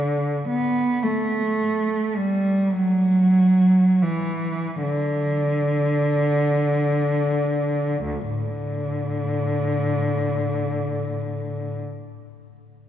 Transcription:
0, 0, Header, 1, 2, 480
1, 0, Start_track
1, 0, Key_signature, 2, "major"
1, 0, Tempo, 1136364
1, 1161, Time_signature, 6, 3, 24, 8
1, 1161, Tempo, 1271186
1, 1641, Tempo, 1719198
1, 2121, Tempo, 2281369
1, 2601, Tempo, 1754386
1, 3561, Tempo, 1834862
1, 3915, End_track
2, 0, Start_track
2, 0, Title_t, "Cello"
2, 0, Program_c, 0, 42
2, 0, Note_on_c, 0, 50, 49
2, 181, Note_off_c, 0, 50, 0
2, 202, Note_on_c, 0, 59, 61
2, 434, Note_on_c, 0, 57, 53
2, 442, Note_off_c, 0, 59, 0
2, 913, Note_on_c, 0, 55, 51
2, 914, Note_off_c, 0, 57, 0
2, 1158, Note_off_c, 0, 55, 0
2, 1162, Note_on_c, 0, 54, 62
2, 1632, Note_off_c, 0, 54, 0
2, 1641, Note_on_c, 0, 52, 59
2, 1854, Note_off_c, 0, 52, 0
2, 1866, Note_on_c, 0, 50, 57
2, 2604, Note_on_c, 0, 38, 37
2, 2607, Note_off_c, 0, 50, 0
2, 2675, Note_off_c, 0, 38, 0
2, 2675, Note_on_c, 0, 50, 39
2, 2677, Note_on_c, 0, 45, 32
2, 3624, Note_off_c, 0, 45, 0
2, 3626, Note_off_c, 0, 50, 0
2, 3915, End_track
0, 0, End_of_file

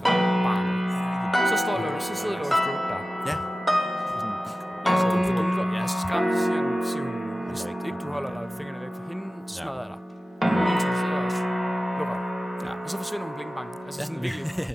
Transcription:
0, 0, Header, 1, 2, 480
1, 0, Start_track
1, 0, Key_signature, 5, "major"
1, 0, Tempo, 840336
1, 45, Time_signature, 12, 3, 24, 8
1, 1011, Tempo, 779221
1, 2931, Tempo, 842697
1, 4371, Tempo, 964630
1, 4851, Tempo, 1104972
1, 5331, Tempo, 1212121
1, 5811, Tempo, 1052632
1, 6291, Tempo, 1005025
1, 7690, End_track
2, 0, Start_track
2, 0, Title_t, "Grand piano"
2, 0, Program_c, 0, 0
2, 0, Control_c, 0, 64, 127
2, 30, Note_on_c, 0, 83, 127
2, 37, Note_on_c, 0, 79, 107
2, 38, Note_on_c, 0, 71, 98
2, 47, Note_on_c, 0, 35, 101
2, 57, Control_c, 0, 64, 0
2, 150, Control_c, 0, 64, 127
2, 748, Note_off_c, 0, 79, 0
2, 749, Note_off_c, 0, 71, 0
2, 754, Note_off_c, 0, 35, 0
2, 763, Note_on_c, 0, 90, 124
2, 764, Note_off_c, 0, 83, 0
2, 770, Note_on_c, 0, 78, 106
2, 773, Note_on_c, 0, 83, 113
2, 778, Note_on_c, 0, 59, 70
2, 783, Note_on_c, 0, 67, 75
2, 784, Note_on_c, 0, 64, 68
2, 1456, Note_off_c, 0, 78, 0
2, 1458, Note_off_c, 0, 83, 0
2, 1468, Note_on_c, 0, 88, 124
2, 1474, Note_on_c, 0, 76, 83
2, 1477, Note_off_c, 0, 90, 0
2, 1477, Note_on_c, 0, 83, 85
2, 2165, Note_off_c, 0, 76, 0
2, 2166, Note_off_c, 0, 83, 0
2, 2184, Note_on_c, 0, 87, 127
2, 2186, Note_off_c, 0, 88, 0
2, 2187, Note_on_c, 0, 75, 105
2, 2903, Note_off_c, 0, 75, 0
2, 2908, Note_off_c, 0, 59, 0
2, 2911, Note_off_c, 0, 64, 0
2, 2911, Note_off_c, 0, 67, 0
2, 2915, Note_on_c, 0, 85, 127
2, 2921, Note_on_c, 0, 73, 100
2, 2922, Note_on_c, 0, 82, 91
2, 2925, Note_off_c, 0, 87, 0
2, 2933, Note_on_c, 0, 35, 93
2, 2941, Control_c, 0, 64, 0
2, 3044, Control_c, 0, 64, 127
2, 3617, Note_off_c, 0, 35, 0
2, 3639, Note_on_c, 0, 58, 65
2, 3644, Note_on_c, 0, 64, 66
2, 3644, Note_on_c, 0, 66, 71
2, 5560, Note_off_c, 0, 73, 0
2, 5560, Note_off_c, 0, 82, 0
2, 5574, Note_off_c, 0, 85, 0
2, 5700, Note_on_c, 0, 35, 89
2, 5722, Note_on_c, 0, 42, 69
2, 5737, Note_on_c, 0, 54, 71
2, 5758, Note_on_c, 0, 59, 67
2, 5773, Note_on_c, 0, 63, 69
2, 5788, Note_off_c, 0, 66, 0
2, 5794, Note_on_c, 0, 66, 66
2, 5796, Note_off_c, 0, 58, 0
2, 5797, Note_off_c, 0, 64, 0
2, 5801, Note_on_c, 0, 83, 86
2, 5820, Control_c, 0, 64, 0
2, 5924, Control_c, 0, 64, 127
2, 7252, Note_off_c, 0, 35, 0
2, 7278, Note_off_c, 0, 42, 0
2, 7297, Note_off_c, 0, 54, 0
2, 7322, Note_off_c, 0, 59, 0
2, 7340, Note_off_c, 0, 63, 0
2, 7365, Note_off_c, 0, 66, 0
2, 7374, Note_off_c, 0, 83, 0
2, 7690, End_track
0, 0, End_of_file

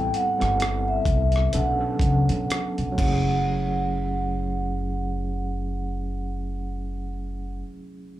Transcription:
0, 0, Header, 1, 5, 480
1, 0, Start_track
1, 0, Key_signature, 3, "minor"
1, 0, Tempo, 940439
1, 1270, Tempo, 1005025
1, 1743, Time_signature, 4, 2, 24, 8
1, 3993, End_track
2, 0, Start_track
2, 0, Title_t, "Vibraphone"
2, 0, Program_c, 0, 11
2, 0, Note_on_c, 0, 79, 84
2, 55, Note_off_c, 0, 79, 0
2, 76, Note_on_c, 0, 78, 90
2, 450, Note_on_c, 0, 76, 79
2, 451, Note_off_c, 0, 78, 0
2, 795, Note_on_c, 0, 78, 71
2, 796, Note_off_c, 0, 76, 0
2, 1493, Note_off_c, 0, 78, 0
2, 1510, Note_on_c, 0, 78, 65
2, 3723, Note_off_c, 0, 78, 0
2, 3993, End_track
3, 0, Start_track
3, 0, Title_t, "Tine electric piano"
3, 0, Program_c, 1, 4
3, 0, Control_c, 1, 64, 127
3, 0, Note_on_c, 1, 55, 61
3, 0, Note_on_c, 1, 59, 57
3, 0, Note_on_c, 1, 60, 60
3, 0, Note_on_c, 1, 64, 58
3, 0, Note_on_c, 1, 69, 75
3, 147, Note_off_c, 1, 55, 0
3, 149, Note_off_c, 1, 59, 0
3, 152, Note_off_c, 1, 60, 0
3, 153, Note_off_c, 1, 64, 0
3, 154, Note_off_c, 1, 69, 0
3, 193, Note_on_c, 1, 55, 57
3, 197, Note_on_c, 1, 59, 60
3, 200, Note_on_c, 1, 60, 59
3, 204, Note_on_c, 1, 64, 60
3, 205, Note_on_c, 1, 69, 70
3, 771, Note_off_c, 1, 59, 0
3, 774, Note_on_c, 1, 54, 64
3, 775, Note_off_c, 1, 55, 0
3, 777, Note_on_c, 1, 59, 60
3, 778, Note_off_c, 1, 60, 0
3, 780, Note_off_c, 1, 64, 0
3, 781, Note_off_c, 1, 69, 0
3, 782, Note_on_c, 1, 61, 61
3, 783, Note_on_c, 1, 62, 63
3, 785, Control_c, 1, 64, 0
3, 787, Note_on_c, 1, 69, 76
3, 888, Control_c, 1, 64, 127
3, 897, Note_off_c, 1, 54, 0
3, 898, Note_off_c, 1, 59, 0
3, 901, Note_off_c, 1, 61, 0
3, 902, Note_off_c, 1, 62, 0
3, 903, Note_off_c, 1, 69, 0
3, 909, Note_on_c, 1, 54, 61
3, 913, Note_on_c, 1, 59, 56
3, 917, Note_on_c, 1, 61, 54
3, 919, Note_on_c, 1, 62, 56
3, 922, Note_on_c, 1, 69, 65
3, 1470, Note_off_c, 1, 54, 0
3, 1476, Note_on_c, 1, 54, 69
3, 1490, Note_on_c, 1, 57, 58
3, 1496, Note_off_c, 1, 61, 0
3, 1502, Note_off_c, 1, 59, 0
3, 1502, Note_on_c, 1, 61, 56
3, 1505, Note_off_c, 1, 62, 0
3, 1506, Note_off_c, 1, 69, 0
3, 1510, Control_c, 1, 64, 0
3, 1514, Note_on_c, 1, 64, 51
3, 1528, Note_on_c, 1, 68, 67
3, 1580, Control_c, 1, 64, 127
3, 1750, Control_c, 1, 64, 0
3, 1838, Control_c, 1, 64, 127
3, 3688, Note_off_c, 1, 54, 0
3, 3703, Note_off_c, 1, 57, 0
3, 3715, Note_off_c, 1, 61, 0
3, 3727, Note_off_c, 1, 64, 0
3, 3741, Note_off_c, 1, 68, 0
3, 3993, End_track
4, 0, Start_track
4, 0, Title_t, "Upright bass"
4, 0, Program_c, 2, 32
4, 211, Note_on_c, 2, 31, 73
4, 501, Note_off_c, 2, 31, 0
4, 541, Note_on_c, 2, 36, 75
4, 749, Note_off_c, 2, 36, 0
4, 789, Note_on_c, 2, 35, 83
4, 997, Note_off_c, 2, 35, 0
4, 1022, Note_on_c, 2, 37, 70
4, 1143, Note_off_c, 2, 37, 0
4, 1171, Note_on_c, 2, 47, 71
4, 1260, Note_off_c, 2, 47, 0
4, 1411, Note_on_c, 2, 35, 64
4, 1496, Note_off_c, 2, 35, 0
4, 1507, Note_on_c, 2, 30, 80
4, 3719, Note_off_c, 2, 30, 0
4, 3993, End_track
5, 0, Start_track
5, 0, Title_t, "Drums"
5, 71, Note_on_c, 9, 42, 49
5, 122, Note_off_c, 9, 42, 0
5, 211, Note_on_c, 9, 42, 41
5, 215, Note_on_c, 9, 37, 28
5, 262, Note_off_c, 9, 42, 0
5, 266, Note_off_c, 9, 37, 0
5, 306, Note_on_c, 9, 42, 63
5, 318, Note_on_c, 9, 37, 95
5, 357, Note_off_c, 9, 42, 0
5, 369, Note_off_c, 9, 37, 0
5, 538, Note_on_c, 9, 36, 82
5, 542, Note_on_c, 9, 42, 51
5, 589, Note_off_c, 9, 36, 0
5, 593, Note_off_c, 9, 42, 0
5, 673, Note_on_c, 9, 42, 33
5, 693, Note_on_c, 9, 37, 31
5, 724, Note_off_c, 9, 42, 0
5, 744, Note_off_c, 9, 37, 0
5, 780, Note_on_c, 9, 42, 75
5, 831, Note_off_c, 9, 42, 0
5, 1018, Note_on_c, 9, 36, 65
5, 1027, Note_on_c, 9, 42, 57
5, 1069, Note_off_c, 9, 36, 0
5, 1078, Note_off_c, 9, 42, 0
5, 1170, Note_on_c, 9, 42, 47
5, 1221, Note_off_c, 9, 42, 0
5, 1278, Note_on_c, 9, 42, 74
5, 1284, Note_on_c, 9, 37, 89
5, 1325, Note_off_c, 9, 42, 0
5, 1331, Note_off_c, 9, 37, 0
5, 1410, Note_on_c, 9, 42, 32
5, 1457, Note_off_c, 9, 42, 0
5, 1505, Note_on_c, 9, 36, 81
5, 1507, Note_on_c, 9, 49, 63
5, 1553, Note_off_c, 9, 36, 0
5, 1555, Note_off_c, 9, 49, 0
5, 3993, End_track
0, 0, End_of_file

